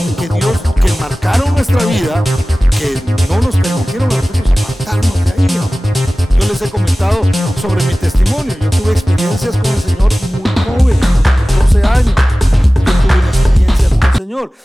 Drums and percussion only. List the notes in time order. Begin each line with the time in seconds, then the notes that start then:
0.07 shaker
0.19 shaker
0.31 shaker
0.41 open hi-hat, shaker
0.54 shaker
0.65 shaker
0.77 shaker
0.87 open hi-hat, shaker
1.00 shaker
1.11 shaker
1.23 shaker
1.33 open hi-hat, shaker
1.46 shaker
1.57 shaker
1.69 shaker
1.80 open hi-hat, shaker
1.92 shaker
2.03 shaker
2.15 shaker
2.26 open hi-hat, shaker
2.38 shaker
2.49 shaker
2.61 shaker
2.72 open hi-hat, shaker
2.84 shaker
2.96 shaker
3.07 shaker
3.18 open hi-hat, shaker
3.30 shaker
3.42 shaker
3.54 shaker
3.64 open hi-hat, shaker
3.77 shaker
3.88 shaker
4.00 shaker
4.10 open hi-hat, shaker
4.23 shaker
4.34 shaker
4.46 shaker
4.56 open hi-hat, shaker
4.69 shaker
4.80 shaker
4.92 shaker
5.03 open hi-hat, shaker
5.15 shaker
5.26 shaker
5.38 shaker
5.49 open hi-hat, shaker
5.61 shaker
5.73 shaker
5.84 shaker
5.95 open hi-hat, shaker
6.07 shaker
6.19 shaker
6.31 shaker
6.41 open hi-hat, shaker
6.54 shaker
6.65 shaker
6.77 shaker
6.87 open hi-hat, shaker
7.00 shaker
7.11 shaker
7.23 shaker
7.33 open hi-hat, shaker
7.46 shaker
7.57 shaker
7.69 shaker
7.80 open hi-hat, shaker
7.92 shaker
8.03 shaker
8.15 shaker
8.26 open hi-hat, shaker
8.38 shaker
8.50 shaker
8.62 shaker
8.72 open hi-hat, shaker
8.85 shaker
8.96 shaker
9.08 shaker
9.18 open hi-hat, shaker
9.31 shaker
9.42 shaker
9.54 shaker
9.64 open hi-hat, shaker
9.77 shaker
9.88 shaker
10.00 shaker
10.10 open hi-hat, shaker
10.23 shaker
10.45 snare
10.56 snare
10.68 mid tom
10.79 kick, closed hi-hat, crash, shaker
10.91 cross-stick, closed hi-hat, mid tom, shaker
11.03 snare, clap, open hi-hat, shaker
11.15 shaker
11.25 kick, cross-stick, snare, clap, closed hi-hat, shaker
11.38 closed hi-hat, shaker
11.49 snare, open hi-hat, shaker
11.61 cross-stick, closed hi-hat, shaker
11.72 kick, closed hi-hat, shaker
11.84 snare, closed hi-hat, shaker
11.95 kick, cross-stick, open hi-hat, mid tom, shaker
12.07 snare, closed hi-hat, shaker
12.17 kick, snare, clap, closed hi-hat, shaker
12.30 closed hi-hat, shaker
12.41 cross-stick, open hi-hat, shaker
12.53 snare, mid tom, shaker
12.64 kick, closed hi-hat, shaker
12.76 cross-stick, closed hi-hat, mid tom, shaker
12.87 snare, clap, open hi-hat, shaker
12.99 snare, closed hi-hat, shaker
13.10 kick, cross-stick, snare, clap, closed hi-hat, open hi-hat, shaker
13.22 closed hi-hat, shaker
13.33 open hi-hat, shaker
13.45 cross-stick, closed hi-hat, shaker
13.56 kick, closed hi-hat, shaker
13.68 snare, closed hi-hat, shaker
13.79 kick, cross-stick, open hi-hat, shaker
13.91 closed hi-hat, mid tom, shaker
14.02 kick, clap, closed hi-hat, shaker
14.15 snare, closed hi-hat, mid tom, shaker